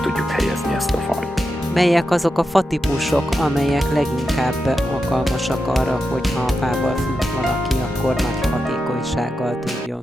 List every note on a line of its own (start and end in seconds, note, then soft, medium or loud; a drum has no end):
0.00 0.11 D#2 medium
0.00 1.37 D#3 soft
0.00 0.65 G3 soft
0.00 1.39 A#3 medium
0.00 2.86 C4 medium
0.00 0.16 A#4 medium
0.00 2.85 C5 medium
0.15 0.36 D#2 medium
0.15 0.61 G#3 medium
0.15 0.65 G#4 medium
0.15 closed hi-hat medium
0.27 snare soft
0.40 0.60 D#2 medium
0.40 kick medium
0.40 snare loud
0.40 closed hi-hat medium
0.64 0.84 C#2 medium
0.64 1.36 G3 medium
0.64 2.31 G4 medium
0.64 closed hi-hat medium
0.89 1.29 D#2 medium
0.89 kick medium
0.89 closed hi-hat medium
1.13 closed hi-hat medium
1.37 1.58 D#2 medium
1.37 2.07 D#3 soft
1.37 2.07 G3 soft
1.37 2.08 A#3 soft
1.37 kick medium
1.37 snare medium
1.37 closed hi-hat medium
1.62 1.82 D#2 medium
1.62 closed hi-hat medium
2.83 3.04 D#2 medium
2.83 4.77 D#3 medium
2.83 4.75 G3 soft
2.83 6.46 A#3 medium
2.83 3.32 A#3 soft
2.83 4.28 D#4 medium
2.83 4.76 G4 medium
2.83 kick loud
2.83 crash medium
3.08 3.28 D#2 medium
3.08 closed hi-hat medium
3.08 floor tom medium
3.32 3.52 D#2 medium
3.32 3.78 A#3 medium
3.32 3.78 A#4 medium
3.32 kick loud
3.32 snare medium
3.32 closed hi-hat medium
3.56 3.77 D#2 medium
3.56 closed hi-hat medium
3.69 floor tom medium
3.79 4.01 D#2 medium
3.79 4.27 A#3 medium
3.79 4.30 A#4 medium
3.79 kick loud
3.79 closed hi-hat medium
4.05 4.26 D#2 medium
4.05 closed hi-hat medium
4.17 snare soft
4.28 4.50 D#2 medium
4.28 4.75 D#4 medium
4.28 4.79 D#5 medium
4.28 kick loud
4.28 snare loud
4.28 closed hi-hat medium
4.53 4.74 D#2 medium
4.53 closed hi-hat medium
4.77 4.98 A#1 medium
4.77 6.47 C#3 medium
4.77 6.45 F3 soft
4.77 5.74 A#3 soft
4.77 5.24 C#4 medium
4.77 6.47 F4 medium
4.77 5.28 C#5 medium
4.77 kick loud
4.77 closed hi-hat medium
5.03 5.23 A#1 medium
5.03 closed hi-hat medium
5.03 floor tom medium
5.26 5.47 A#1 medium
5.26 5.73 C4 medium
5.26 5.72 C5 medium
5.26 kick loud
5.26 snare medium
5.26 closed hi-hat medium
5.52 5.72 A#1 medium
5.52 closed hi-hat medium
5.75 5.96 A#1 medium
5.75 6.45 A#3 medium
5.75 6.45 A#4 medium
5.75 kick loud
5.75 closed hi-hat medium
6.00 6.20 A#1 medium
6.00 closed hi-hat medium
6.25 6.45 A#1 medium
6.25 kick medium
6.25 snare loud
6.25 closed hi-hat medium
6.47 6.89 G#1 medium
6.47 8.41 C3 medium
6.47 7.69 F3 medium
6.47 8.42 G#3 medium
6.47 7.69 G#3 soft
6.47 6.73 C4 medium
6.47 8.42 F4 medium
6.47 kick loud
6.47 closed hi-hat medium
6.72 6.97 C4 medium
6.72 6.94 C5 medium
6.72 closed hi-hat medium
6.95 7.18 G#1 medium
6.95 7.04 C4 medium
6.95 7.01 C5 medium
6.95 closed hi-hat medium
6.95 floor tom medium
7.19 7.42 G#1 medium
7.19 7.45 D#4 medium
7.19 7.46 D#5 medium
7.19 kick loud
7.19 snare medium
7.19 closed hi-hat medium
7.44 7.66 G#1 medium
7.44 8.16 F4 medium
7.44 8.21 F5 loud
7.44 closed hi-hat medium
7.70 7.91 G#1 loud
7.70 7.93 F3 soft
7.70 7.93 G#3 soft
7.70 7.93 C4 soft
7.70 kick loud
7.70 closed hi-hat medium
7.95 8.15 G#1 loud
7.95 closed hi-hat medium
8.17 8.40 G#1 loud
8.17 8.43 D#4 medium
8.17 8.43 D#5 medium
8.17 kick loud
8.17 snare loud
8.17 closed hi-hat medium
8.42 8.64 D#2 medium
8.42 9.86 D#3 medium
8.42 9.86 G3 soft
8.42 9.86 A#3 medium
8.42 8.68 C#4 medium
8.42 9.86 G4 medium
8.42 8.68 C#5 medium
8.42 kick loud
8.42 closed hi-hat medium
8.65 9.62 D#4 medium
8.65 9.60 D#5 medium
9.67 snare medium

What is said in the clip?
tudjuk helyezni ezt a fajt melyek azok a fatípusok, amelyek leginkább alkalmasak arra, hogyha a fával fűt valaki, akkor nagy hatékonysággal tudjon